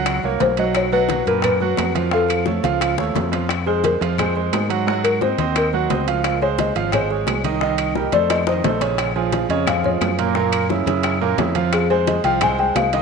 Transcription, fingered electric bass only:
0.00 0.21 C#2 loud
0.23 0.40 C2 medium
0.41 1.21 B1 medium
1.27 1.75 F#2 medium
1.78 2.58 F2 loud
2.64 2.96 C#2 loud
2.98 3.14 D#2 medium
3.15 3.95 F2 loud
4.01 4.49 F2 loud
4.53 5.33 G#2 medium
5.38 5.86 D#2 medium
5.90 6.70 C#2 medium
6.75 7.24 G#1 medium
7.27 8.07 C2 medium
8.12 8.61 F2 medium
8.63 9.44 A#1 medium
9.49 9.98 F2 loud
10.01 10.81 F#2 loud
10.86 11.35 F#2 loud
11.38 12.18 F2 loud
12.24 12.72 C2 medium
12.75 13.01 C2 loud

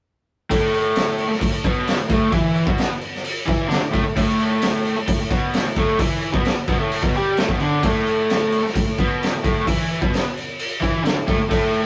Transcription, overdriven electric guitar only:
0.50 1.29 A2 medium
0.50 1.30 A3 loud
1.30 muted overdriven electric guitar stroke medium
1.41 1.50 A2 medium
1.51 1.64 A2 medium
1.65 1.98 B2 medium
1.65 1.99 B3 loud
1.99 2.08 A2 medium
2.09 2.31 A2 medium
2.09 2.32 A3 loud
2.31 2.66 E3 loud
2.31 2.67 E4 loud
2.67 2.90 B2 medium
2.67 2.90 B3 loud
2.90 muted overdriven electric guitar stroke medium
3.46 3.67 E3 medium
3.46 3.69 E4 loud
3.68 3.80 D3 medium
3.68 3.81 D4 loud
3.80 3.90 A2 medium
3.91 4.03 A2 medium
3.91 4.04 A3 loud
4.05 4.15 A2 medium
4.16 4.96 A2 loud
4.16 4.96 A3 loud
4.98 muted overdriven electric guitar stroke medium
5.08 5.18 A2 medium
5.19 5.30 A2 medium
5.30 5.64 B2 loud
5.30 5.65 B3 loud
5.65 5.75 A2 medium
5.76 5.99 A2 medium
5.76 6.00 A3 loud
6.00 6.33 E3 medium
6.00 6.34 E4 loud
6.33 6.56 B2 medium
6.33 6.57 B3 medium
6.57 muted overdriven electric guitar stroke medium
6.68 6.78 B2 loud
6.68 6.79 B3 loud
6.78 7.02 A2 loud
6.78 7.02 A3 loud
7.02 7.13 B2 medium
7.02 7.14 B3 medium
7.15 7.37 G3 medium
7.15 7.38 G4 loud
7.38 7.48 A2 medium
7.38 7.49 A3 loud
7.48 7.60 B2 medium
7.48 7.60 B3 loud
7.60 7.83 D3 medium
7.60 7.83 D4 loud
7.83 8.63 A2 medium
7.83 8.64 A3 loud
8.64 muted overdriven electric guitar stroke medium
8.76 8.85 A2 medium
8.86 8.98 A2 medium
8.99 9.32 B2 medium
8.99 9.33 B3 loud
9.32 9.42 A2 medium
9.43 9.66 A2 medium
9.43 9.67 A3 loud
9.66 10.01 E3 medium
9.66 10.01 E4 loud
10.01 10.23 B2 medium
10.01 10.25 B3 medium
10.24 muted overdriven electric guitar stroke medium
10.80 11.03 E3 medium
10.80 11.04 E4 loud
11.04 11.15 D3 loud
11.04 11.16 D4 loud
11.16 11.27 A2 medium
11.28 11.37 A2 medium
11.28 11.40 A3 loud
11.38 11.48 A2 medium
11.49 11.85 A2 medium
11.49 11.85 A3 loud

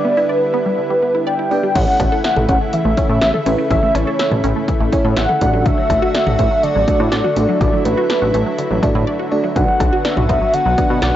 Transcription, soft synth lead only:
0.00 0.29 D5 loud
0.29 1.23 B4 medium
1.27 1.77 G5 loud
1.75 2.75 F#5 loud
2.73 3.70 E5 loud
3.71 3.96 E5 loud
3.95 4.68 C#5 medium
5.17 5.67 F#5 loud
5.65 6.64 E5 loud
6.63 7.60 D5 loud
7.60 7.83 D5 loud
7.85 8.54 B4 medium
9.56 10.06 F#5 loud
10.05 10.55 E5 medium
10.54 11.16 F#5 loud

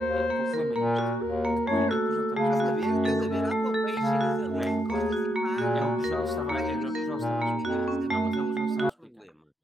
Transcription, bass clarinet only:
0.07 0.26 D#2 medium
0.77 1.13 A#2 medium
1.22 1.58 D#2 medium
1.68 1.86 F#2 medium
2.37 2.73 C#3 medium
2.83 3.19 F#2 medium
3.28 3.46 F#2 medium
3.98 4.34 C#3 medium
4.44 4.80 F#2 medium
4.89 5.07 D#2 medium
5.57 5.94 A#2 medium
6.03 6.40 D#2 medium
6.49 6.67 D#2 medium
7.18 7.55 A#2 medium
7.64 8.00 F2 medium
8.10 8.28 F#2 medium
8.79 8.89 C#3 medium

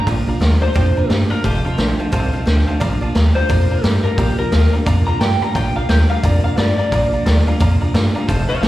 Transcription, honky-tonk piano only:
0.06 0.19 D5 medium
0.06 0.19 F5 medium
0.06 0.20 A#5 loud
0.28 0.36 D5 medium
0.28 0.36 F5 medium
0.28 0.37 A#5 medium
0.41 0.54 D5 medium
0.41 0.54 F5 medium
0.41 0.54 C6 medium
0.61 0.70 D5 medium
0.61 0.70 F5 medium
0.61 0.71 A#5 medium
0.75 0.88 D5 loud
0.75 0.88 F5 medium
0.75 0.89 G5 loud
0.97 1.05 D5 medium
0.97 1.05 F5 medium
0.97 1.05 A#5 medium
1.09 1.22 D5 medium
1.09 1.22 F5 medium
1.09 1.23 A#5 medium
1.30 1.39 D5 medium
1.30 1.39 F5 medium
1.30 1.39 A#5 medium
1.44 1.57 C5 medium
1.44 1.57 F5 medium
1.44 1.57 A5 loud
1.65 1.73 C5 medium
1.65 1.73 F5 medium
1.65 1.73 A5 medium
1.78 1.91 C5 medium
1.78 1.91 F5 medium
1.78 1.91 A5 medium
1.99 2.07 C5 medium
1.99 2.07 F5 medium
1.99 2.08 A5 medium
2.12 2.25 C5 loud
2.12 2.25 F5 loud
2.12 2.25 A5 loud
2.33 2.42 C5 loud
2.33 2.42 F5 medium
2.33 2.42 A5 loud
2.46 2.59 C5 medium
2.46 2.59 F5 medium
2.46 2.59 A5 medium
2.67 2.75 C5 medium
2.67 2.76 F5 medium
2.67 2.76 A5 medium
2.80 2.93 D5 loud
2.80 2.93 F5 loud
2.80 2.94 A#5 loud
3.01 3.10 D5 medium
3.01 3.10 F5 medium
3.01 3.10 A5 loud
3.15 3.28 D5 medium
3.15 3.28 F5 medium
3.15 3.28 A#5 loud
3.35 3.44 D5 medium
3.35 3.44 F5 medium
3.35 3.44 A#5 medium
3.49 3.62 D5 loud
3.49 3.62 F5 loud
3.49 3.62 A#5 loud
3.70 3.79 D5 medium
3.70 3.79 F5 medium
3.70 3.79 A#5 medium
3.84 3.96 D5 medium
3.84 3.96 F5 medium
3.84 3.97 A#5 medium
4.05 4.13 D5 medium
4.05 4.13 F5 medium
4.05 4.13 A#5 medium
4.18 4.30 D5 loud
4.18 4.31 F5 loud
4.18 4.31 A#5 loud
4.38 4.47 D5 medium
4.38 4.47 F5 medium
4.38 4.47 A#5 medium
4.52 4.65 D5 medium
4.52 4.65 F5 medium
4.52 4.65 A5 medium
4.72 4.81 D5 medium
4.72 4.81 F5 medium
4.72 4.81 A#5 medium
4.86 4.99 D5 loud
4.86 4.99 F5 loud
4.86 4.99 A#5 loud
5.07 5.15 D5 medium
5.07 5.16 F5 medium
5.07 5.16 A#5 medium
5.21 5.33 D5 medium
5.21 5.33 F5 medium
5.21 5.34 A#5 medium
5.42 5.50 D5 medium
5.42 5.50 F5 medium
5.42 5.50 A#5 medium
5.55 5.68 D5 loud
5.55 5.68 F5 medium
5.55 5.68 A#5 loud
5.76 5.84 D5 medium
5.76 5.84 F5 medium
5.76 5.84 A#5 medium
5.89 6.02 D5 medium
5.89 6.02 F5 medium
5.89 6.02 A#5 medium
6.10 6.18 D5 medium
6.10 6.19 F5 medium
6.10 6.19 A#5 medium
6.24 6.36 D5 loud
6.24 6.36 F5 medium
6.24 6.37 A#5 loud
6.45 6.53 D5 medium
6.45 6.53 F5 medium
6.45 6.53 A#5 medium
6.58 6.70 D5 medium
6.58 6.70 F5 medium
6.58 6.71 A#5 medium
6.78 6.86 D5 medium
6.78 6.87 F5 medium
6.78 6.87 A#5 medium
6.92 7.04 D5 loud
6.92 7.05 F5 medium
6.92 7.05 A#5 loud
7.13 7.21 D5 medium
7.13 7.21 F5 medium
7.13 7.21 A#5 medium
7.26 7.39 D5 medium
7.26 7.39 F5 medium
7.26 7.39 A#5 medium
7.47 7.55 D5 medium
7.47 7.55 F5 medium
7.47 7.56 A#5 loud
7.60 7.73 D5 loud
7.60 7.73 F5 loud
7.60 7.73 A#5 loud
7.81 7.89 D5 medium
7.81 7.89 F5 medium
7.81 7.90 A#5 loud
7.94 8.07 D5 medium
7.94 8.07 F5 medium
7.94 8.07 A#5 medium
8.15 8.23 D5 loud
8.15 8.23 F5 medium
8.15 8.24 A#5 loud
8.28 8.41 C5 loud
8.28 8.41 F5 loud
8.28 8.41 A5 loud
8.49 8.57 C5 medium
8.49 8.57 F5 medium
8.49 8.58 A5 medium
8.62 8.67 C5 medium
8.62 8.67 F5 medium
8.62 8.67 A5 medium

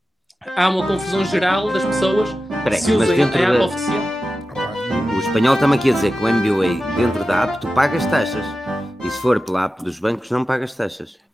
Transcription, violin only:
0.80 0.96 D#4 medium
0.98 1.14 G4 medium
1.15 1.31 F4 medium
1.32 1.40 D#4 medium
1.50 1.57 D4 medium
1.66 2.30 C4 medium
2.51 2.67 D4 medium
2.67 2.75 D#4 medium
2.84 2.92 F4 medium
3.00 3.17 A4 medium
3.18 3.35 G4 medium
3.35 3.43 F4 medium
3.53 3.61 D#4 medium
3.70 4.34 D4 medium
4.55 4.63 B4 medium
4.74 4.89 B4 medium
4.90 4.98 C5 medium
5.07 5.39 A#4 medium
5.43 5.74 G4 medium
5.75 5.92 F4 medium
5.93 6.01 E4 medium
6.10 6.58 G4 medium
6.62 6.70 C4 medium
6.80 7.11 D4 medium
7.14 7.19 D#4 medium
7.19 7.26 F4 medium
7.27 7.45 D#4 medium
7.47 7.55 F4 medium
7.66 7.73 C4 medium
7.81 8.80 D4 medium
9.01 9.16 C6 medium

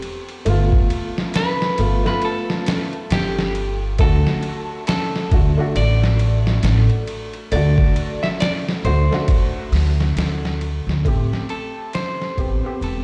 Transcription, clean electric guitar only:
1.36 2.06 B4 medium
2.07 2.24 B4 medium
2.25 3.12 A4 medium
3.12 3.78 G4 medium
4.01 4.87 A4 loud
4.88 5.76 A4 loud
5.77 7.04 D5 medium
7.53 8.22 D5 loud
8.23 8.28 E5 loud
8.41 8.52 D5 loud
8.85 9.69 C5 medium
11.50 11.94 A4 medium
11.95 12.83 C5 loud
12.84 13.03 A4 medium

